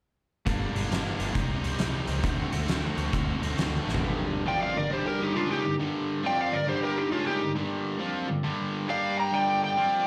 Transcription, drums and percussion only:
0.47 kick medium
0.47 closed hi-hat medium
0.76 closed hi-hat soft
0.92 snare medium
0.92 closed hi-hat medium
1.20 closed hi-hat medium
1.35 kick medium
1.35 closed hi-hat medium
1.64 closed hi-hat medium
1.79 snare medium
1.79 closed hi-hat medium
2.07 closed hi-hat medium
2.23 kick loud
2.23 closed hi-hat medium
2.52 closed hi-hat medium
2.68 snare medium
2.68 closed hi-hat medium
2.98 closed hi-hat medium
3.13 kick medium
3.13 closed hi-hat medium
3.43 closed hi-hat soft
3.58 snare medium
3.58 closed hi-hat medium
3.89 snare soft
3.94 floor tom medium

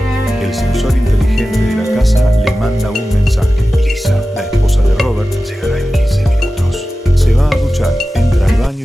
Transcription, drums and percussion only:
0.12 shaker soft
0.27 shaker medium
0.44 shaker soft
0.59 shaker soft
0.75 shaker soft
0.89 kick loud
0.89 shaker medium
1.07 shaker soft
1.21 kick loud
1.21 shaker soft
1.38 claves medium
1.38 shaker soft
1.54 shaker medium
1.70 shaker soft
1.85 shaker soft
2.02 shaker soft
2.17 shaker medium
2.33 shaker soft
2.47 kick medium
2.47 cross-stick medium
2.47 shaker soft
2.65 shaker soft
2.80 shaker medium
2.95 claves medium
2.95 shaker soft
3.11 shaker soft
3.27 kick medium
3.27 claves medium
3.27 shaker soft
3.42 kick loud
3.42 shaker medium
3.59 shaker soft
3.74 kick loud
3.74 shaker soft
3.90 claves medium
3.90 shaker soft
4.06 shaker medium
4.22 shaker soft
4.37 shaker soft
4.54 shaker soft
4.69 shaker medium
4.85 shaker soft
5.00 kick medium
5.00 cross-stick medium
5.00 claves medium
5.00 shaker soft
5.17 shaker soft
5.32 shaker medium
5.48 shaker soft
5.63 shaker soft
5.80 shaker soft
5.94 kick loud
5.94 shaker medium
6.11 shaker soft
6.26 kick loud
6.26 shaker soft
6.42 claves medium
6.42 shaker soft
6.58 shaker medium
6.74 shaker soft
6.89 shaker soft
7.06 shaker soft
7.21 shaker medium
7.38 shaker soft
7.52 kick medium
7.52 cross-stick medium
7.52 shaker soft
7.69 shaker soft
7.84 shaker medium
8.00 claves medium
8.00 shaker soft
8.16 shaker soft
8.32 kick medium
8.32 shaker soft
8.47 kick medium
8.47 shaker medium
8.64 shaker soft

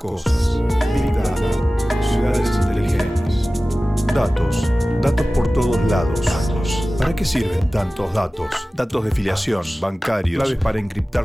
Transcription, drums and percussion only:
0.26 kick loud
0.26 shaker soft
0.42 udu medium
0.42 shaker soft
0.70 kick loud
0.70 shaker medium
0.81 snare medium
0.81 shaker soft
0.96 udu medium
0.96 shaker soft
1.08 kick loud
1.25 shaker medium
1.36 shaker soft
1.52 shaker soft
1.63 kick medium
1.79 shaker medium
1.90 snare medium
1.90 shaker medium
2.07 shaker soft
2.34 shaker medium
2.46 shaker soft
2.61 udu medium
2.61 shaker soft
2.88 kick loud
2.88 shaker medium
2.99 snare loud
2.99 shaker medium
3.15 udu medium
3.15 shaker soft
3.27 kick loud
3.43 shaker medium
3.55 shaker medium
3.71 shaker soft
3.98 shaker medium
4.09 snare medium
4.09 shaker soft
4.24 kick loud
4.24 shaker soft
4.53 shaker medium
4.63 kick loud
4.63 shaker medium
4.79 udu medium
4.79 shaker soft
5.06 kick loud
5.06 shaker medium
5.18 snare loud
5.18 shaker medium
5.34 udu medium
5.34 shaker soft
5.45 kick loud
5.62 shaker medium
5.73 shaker medium
5.89 shaker soft
5.99 kick medium
6.16 shaker medium
6.27 snare medium
6.27 shaker medium
6.43 shaker soft
6.70 shaker medium
6.82 shaker medium
6.98 udu medium
6.98 shaker soft
7.25 kick loud
7.25 shaker medium
7.35 snare loud
7.35 shaker medium
7.52 udu medium
7.52 shaker soft
7.63 kick loud
7.79 shaker medium
7.91 shaker medium
8.06 shaker soft
8.34 shaker medium
8.44 snare medium
8.44 shaker soft
8.60 kick loud
8.60 snare soft
8.60 shaker soft
8.88 shaker medium

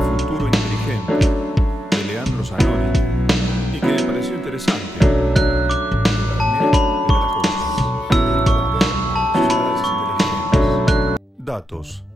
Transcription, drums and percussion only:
0.19 closed hi-hat medium
0.53 snare loud
0.53 closed hi-hat medium
1.21 kick medium
1.21 closed hi-hat medium
1.57 kick medium
1.92 snare loud
1.92 closed hi-hat medium
2.26 closed hi-hat soft
2.60 kick loud
2.60 closed hi-hat loud
2.95 kick medium
2.95 closed hi-hat medium
3.29 snare loud
3.29 closed hi-hat medium
3.98 closed hi-hat medium
4.68 snare loud
4.68 closed hi-hat medium
5.02 kick loud
5.02 closed hi-hat soft
5.36 kick loud
5.36 closed hi-hat medium
5.71 closed hi-hat medium
6.05 snare loud
6.05 closed hi-hat medium
6.73 kick medium
6.73 closed hi-hat medium
7.09 kick medium
7.44 snare loud
7.44 closed hi-hat medium
7.78 closed hi-hat soft
8.12 kick loud
8.12 closed hi-hat loud
8.46 kick medium
8.46 closed hi-hat medium
8.81 snare loud
8.81 closed hi-hat medium
9.50 closed hi-hat medium
10.19 snare loud
10.19 closed hi-hat medium
10.54 kick medium
10.54 closed hi-hat soft
10.88 kick loud
10.88 closed hi-hat medium

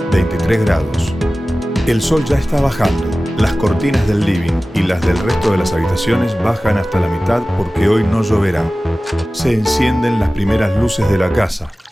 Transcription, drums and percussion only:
0.12 kick loud
0.12 closed hi-hat medium
0.39 closed hi-hat medium
0.53 closed hi-hat medium
0.67 kick loud
0.67 closed hi-hat medium
0.67 high tom medium
0.80 mid tom medium
0.94 closed hi-hat medium
0.94 mid tom medium
1.08 closed hi-hat medium
1.08 floor tom medium
1.21 kick loud
1.21 closed hi-hat medium
1.35 closed hi-hat soft
1.48 closed hi-hat medium
1.62 closed hi-hat medium
1.76 kick loud
1.76 snare loud
1.76 closed hi-hat medium
1.90 closed hi-hat medium
2.03 closed hi-hat medium
2.17 closed hi-hat medium
2.30 kick loud
2.30 closed hi-hat medium
2.44 closed hi-hat medium
2.58 closed hi-hat medium
2.71 closed hi-hat medium
2.85 kick loud
2.85 snare loud
2.85 closed hi-hat medium
2.98 closed hi-hat medium
3.12 closed hi-hat medium
3.26 closed hi-hat medium
3.39 kick loud
3.39 closed hi-hat medium
3.53 closed hi-hat soft
3.66 closed hi-hat medium
3.80 closed hi-hat medium
3.94 kick loud
3.94 snare loud
3.94 closed hi-hat medium
4.08 closed hi-hat medium
4.21 closed hi-hat medium
4.35 closed hi-hat soft
4.48 kick loud
4.48 closed hi-hat medium
4.62 closed hi-hat medium
4.76 closed hi-hat medium
4.90 closed hi-hat medium
5.03 kick loud
5.03 clap medium
5.03 closed hi-hat medium
5.16 clap medium
5.16 closed hi-hat medium
5.30 clap medium
5.30 closed hi-hat medium
5.44 clap medium
5.44 closed hi-hat medium

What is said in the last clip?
23 grados. El sol ya está bajando, las cortinas del living y las del resto de las habitaciones bajan hasta la mitad porque hoy no lloverá. Se encienden las primeras luces de la casa.